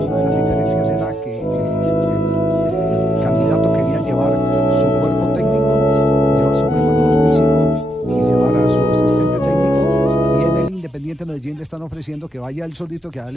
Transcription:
0.08 1.13 A1 soft
0.08 0.32 C#4 medium
0.08 1.37 A4 soft
0.08 1.40 C#5 soft
0.08 1.11 F#5 soft
0.31 0.54 D#4 medium
0.53 1.14 E4 medium
1.39 2.67 G#1 soft
1.39 1.86 D#4 medium
1.39 2.71 B4 soft
1.39 2.54 B4 soft
1.39 2.67 E5 soft
1.85 2.73 E4 medium
2.70 4.02 A1 soft
2.70 3.15 F#4 medium
2.70 4.02 A4 soft
2.70 3.87 C#5 soft
2.70 4.02 E5 soft
3.15 4.06 E4 medium
4.03 5.35 B1 soft
4.03 4.92 C#4 medium
4.03 5.35 A4 soft
4.03 5.34 C#5 medium
4.03 5.34 E5 medium
4.92 5.39 C#4 medium
5.37 6.68 C#2 medium
5.37 5.83 A3 medium
5.37 6.68 A4 medium
5.37 6.03 C#5 soft
5.37 6.70 E5 soft
5.81 6.71 C#4 medium
6.04 6.70 B4 soft
6.68 7.75 D#2 medium
6.68 7.16 B3 medium
6.68 8.01 A4 medium
6.68 8.02 A4 medium
6.68 7.37 F#5 soft
7.15 7.77 C#4 medium
7.36 7.80 E5 soft
8.03 9.36 B1 medium
8.03 8.51 B3 medium
8.03 9.24 G#4 medium
8.03 9.39 B4 medium
8.03 9.40 D#5 soft
8.50 9.39 D#4 medium
9.39 10.68 C#2 soft
9.39 9.86 C#4 medium
9.39 10.68 G#4 medium
9.39 10.68 B4 medium
9.39 10.08 C#5 medium
9.84 10.68 E4 medium
10.06 10.68 D#5 soft

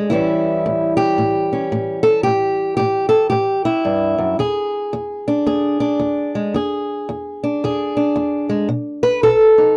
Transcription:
0.10 0.61 A2 medium
0.10 3.62 E3 soft
0.10 4.41 G3 soft
0.10 1.51 C#4 soft
0.10 0.96 E4 medium
0.66 1.15 A2 medium
0.97 2.03 G4 medium
1.18 1.68 A2 medium
1.53 2.24 C#4 soft
1.72 2.22 A2 medium
2.03 2.23 A4 loud
2.23 2.76 A2 medium
2.23 2.76 G4 medium
2.77 3.29 A2 medium
2.77 3.08 G4 medium
3.09 3.29 A4 medium
3.30 3.82 A2 medium
3.30 3.65 G4 medium
3.65 4.39 E4 medium
3.85 4.18 G2 medium
4.18 4.39 F#2 medium
4.39 4.89 E2 medium
4.39 5.46 G#4 medium
4.93 5.43 E2 medium
5.28 5.79 D4 medium
5.46 5.97 E2 medium
5.46 6.52 G#4 medium
5.80 6.52 D4 medium
5.99 6.50 E2 medium
6.35 6.53 G#3 medium
6.54 7.04 E2 medium
6.54 7.63 G#4 medium
7.09 7.58 E2 medium
7.43 7.95 D4 medium
7.64 8.13 E2 medium
7.64 8.68 G#4 medium
7.97 8.68 D4 medium
8.16 8.65 E2 medium
8.49 8.67 G#3 medium
8.69 9.19 B2 medium
9.03 9.23 B4 loud
9.23 9.73 B2 medium
9.23 9.77 A4 loud
9.58 9.77 D#4 soft

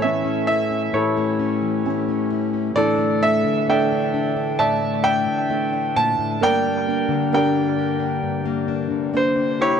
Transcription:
0.00 0.93 A2 medium
0.00 6.37 A2 medium
0.00 1.60 E3 medium
0.00 2.75 E3 medium
0.00 6.37 E3 medium
0.00 1.15 A3 medium
0.00 2.85 A3 medium
0.00 0.23 C#4 medium
0.00 2.73 C#4 medium
0.00 1.85 C#4 medium
0.00 0.44 E4 medium
0.00 0.44 A4 medium
0.00 0.91 A4 medium
0.00 2.86 A4 medium
0.00 0.46 E5 medium
0.24 0.70 C#4 medium
0.47 2.31 E4 medium
0.47 0.94 E5 medium
0.71 1.38 C#4 medium
0.93 2.74 A2 medium
0.93 2.73 E4 soft
0.93 2.75 G4 medium
0.93 2.73 A4 soft
0.93 2.27 C#5 medium
1.17 1.84 A3 medium
1.39 2.07 C#4 medium
1.62 2.70 E3 medium
1.86 2.71 A3 medium
1.86 2.86 C#4 medium
2.09 2.52 C#4 medium
2.32 2.72 E4 medium
2.53 2.71 C#4 soft
2.75 3.44 A2 medium
2.75 3.43 D3 medium
2.75 6.41 E3 medium
2.75 2.97 A3 medium
2.75 3.21 D4 medium
2.75 8.19 D4 medium
2.75 4.55 A4 medium
2.75 6.38 A4 medium
2.75 3.23 D5 medium
2.98 3.67 A3 medium
3.21 3.66 A3 medium
3.21 3.92 D4 medium
3.21 3.65 E5 medium
3.44 5.25 D3 medium
3.68 4.81 A3 medium
3.68 6.41 A3 medium
3.68 5.49 D4 medium
3.68 6.51 A4 medium
3.68 4.58 D5 medium
3.68 4.58 E5 medium
3.68 4.56 G5 medium
3.92 4.13 D4 medium
4.14 4.36 D4 medium
4.36 5.03 D4 medium
4.59 5.27 A2 medium
4.59 5.03 D5 medium
4.59 5.02 E5 medium
4.59 5.05 A5 medium
4.82 5.49 A3 medium
5.04 5.72 D4 medium
5.04 6.37 D5 medium
5.04 6.37 E5 medium
5.04 5.98 G5 loud
5.26 7.07 D3 medium
5.50 6.35 A3 medium
5.50 6.50 D4 medium
5.73 6.87 D4 medium
5.96 6.18 A#2 medium
5.96 6.43 A5 medium
6.19 6.41 A2 medium
6.40 9.79 G2 medium
6.40 8.21 G2 medium
6.40 9.79 G3 medium
6.40 6.85 A#3 medium
6.40 9.79 A#4 medium
6.40 7.32 A#4 medium
6.40 7.33 D5 medium
6.40 7.33 G5 loud
6.65 7.32 A#3 medium
6.87 7.31 A#3 medium
6.87 7.54 D4 medium
7.09 8.90 D3 medium
7.33 9.79 A#3 medium
7.33 8.44 A#3 medium
7.33 9.13 D4 medium
7.33 9.79 G4 medium
7.33 9.10 A#4 medium
7.33 9.10 D5 medium
7.33 9.10 G5 medium
7.55 7.98 D4 soft
7.79 9.58 G4 medium
8.00 8.67 D4 medium
8.21 9.79 G2 medium
8.21 9.79 C3 medium
8.46 9.12 A#3 medium
8.68 9.35 D4 medium
8.91 9.79 D3 medium
9.14 9.79 A#3 medium
9.14 9.79 D4 medium
9.14 9.61 C5 medium
9.36 9.79 D4 medium
9.60 9.79 E4 medium
9.60 9.79 G4 medium
9.60 9.79 C#5 medium

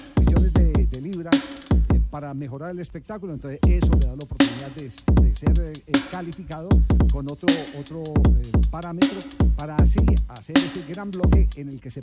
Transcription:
0.17 kick loud
0.17 closed hi-hat medium
0.27 kick medium
0.36 kick loud
0.36 open hi-hat medium
0.56 kick loud
0.56 closed hi-hat medium
0.75 kick medium
0.75 closed hi-hat medium
0.94 closed hi-hat medium
1.13 closed hi-hat medium
1.32 finger snap medium
1.32 snare loud
1.32 closed hi-hat medium
1.52 closed hi-hat medium
1.57 closed hi-hat medium
1.62 closed hi-hat medium
1.66 closed hi-hat medium
1.71 kick loud
1.71 closed hi-hat medium
1.90 kick loud
3.63 kick loud
3.63 closed hi-hat medium
3.82 kick medium
3.82 closed hi-hat medium
3.93 kick loud
4.02 closed hi-hat medium
4.21 closed hi-hat medium
4.40 finger snap medium
4.40 snare loud
4.40 closed hi-hat medium
4.59 closed hi-hat medium
4.79 closed hi-hat medium
4.98 closed hi-hat medium
5.08 kick loud
5.17 kick loud
5.17 closed hi-hat medium
5.36 closed hi-hat medium
5.47 kick loud
5.56 closed hi-hat medium
5.75 closed hi-hat medium
5.94 finger snap medium
5.94 snare loud
5.94 closed hi-hat medium
6.13 closed hi-hat medium
6.33 closed hi-hat medium
6.52 closed hi-hat medium
6.71 kick loud
6.71 closed hi-hat medium
6.90 kick loud
6.90 closed hi-hat medium
7.00 kick loud
7.09 closed hi-hat medium
7.29 closed hi-hat medium
7.48 finger snap medium
7.48 snare loud
7.48 closed hi-hat medium
7.67 closed hi-hat medium
7.86 closed hi-hat medium
8.06 closed hi-hat medium
8.16 kick loud
8.25 kick loud
8.25 closed hi-hat medium
8.44 open hi-hat medium
8.54 kick loud
8.63 closed hi-hat medium
8.82 closed hi-hat medium
9.02 finger snap medium
9.02 snare loud
9.02 closed hi-hat medium
9.21 closed hi-hat medium
9.31 closed hi-hat medium
9.40 kick loud
9.40 closed hi-hat medium
9.59 closed hi-hat medium
9.79 kick loud
9.79 closed hi-hat medium
9.98 kick loud
9.98 closed hi-hat medium
10.08 kick loud
10.17 closed hi-hat medium
10.36 closed hi-hat medium
10.56 finger snap medium
10.56 snare loud
10.56 closed hi-hat medium
10.75 closed hi-hat medium
10.94 closed hi-hat medium
11.13 closed hi-hat medium
11.23 kick loud
11.32 kick loud
11.32 closed hi-hat medium
11.52 closed hi-hat medium

